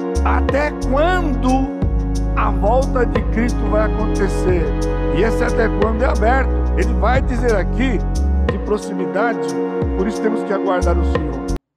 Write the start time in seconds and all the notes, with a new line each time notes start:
Already playing: F#3 C#4 F4 A#4
0.15 C#2, cabasa
0.49 kick, cross-stick
0.82 F#1, cabasa
1.49 cabasa
1.82 G#1, kick
2.02 D#4
2.15 cabasa
2.39 G#4
2.82 F#1, cabasa
3.15 G#1, kick, cross-stick
3.49 cabasa
3.84 B4
4.00 F#1
4.15 cabasa
4.49 kick
4.82 cabasa
5.49 F#1, cabasa
5.82 B1, kick, cross-stick
6.15 cabasa
6.82 cabasa
7.15 F#1, kick
7.49 cabasa
7.67 C#4
8.08 A#4
8.15 C#2, cabasa
8.49 kick, cross-stick
8.60 F4
8.82 cabasa
9.49 cabasa
9.82 kick
10.15 cabasa
10.82 C#2, cabasa
11.15 kick, cross-stick
11.48 F#1, cabasa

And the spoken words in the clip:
até quando a volta de Cristo vai acontecer. E esse até quando é aberto. Ele vai dizer aqui de proximidade, por isso temos que aguardar o Senhor.